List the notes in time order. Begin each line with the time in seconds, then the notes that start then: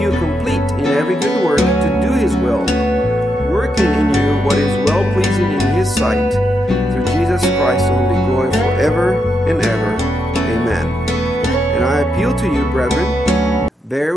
Already playing: E2 B3 C#4 A4 C#5 E5 B5
0.11 E1 E3 B3 C#4 A4
0.47 F#1 B3 C#4 A4
0.84 E3 B3 C#4 A4
1.21 B3 C#4 A4
1.56 D2 D3 F#3 A3 C#4 F#4 A4 C#5 F#5 C#6
1.94 D2
2.30 F#3 A3 C#4 F#4
2.66 D2 A3 B3 C#4 F#4
3.04 A1
3.40 C#2
3.76 D2 F#3 A3 C#4 F#4
4.12 G1 G3 B3 D4 F#4 B4 B5
4.50 G3 B3 D4 F#4
4.87 G1 A3
5.21 G3 B3 D4 F#4
5.58 G1 A3 B3 D4 F#4
5.96 D2 B3
6.33 G1
6.68 B1 G3 B3 D4 F#4
7.04 F#1 F#3 A3 B3 D4 F#4 A4 C#6
7.41 F#2 F#3 A3 C#4 F#4
7.78 F#1
8.14 F#3 A3 F#4
8.50 F#1 F#3 A3 B3 D4 F#4
8.88 A1
9.24 F#1
9.60 A1 F#3 A3 D4 F#4
9.96 E1 G3 B3 C#4 A4 E5 B5
10.34 E3 A3 B3 C#4 A4
10.70 E1
11.07 E3 B3 C#4 A4
11.43 E1 B3 C#4 A4
11.80 E2
12.16 B1
12.53 C#2 E3 B3 C#4 A4
12.89 C#2 B3 C#4 A4
13.25 D2 D3 F#3 A3 C#4 F#4 F#5 D6
13.62 D2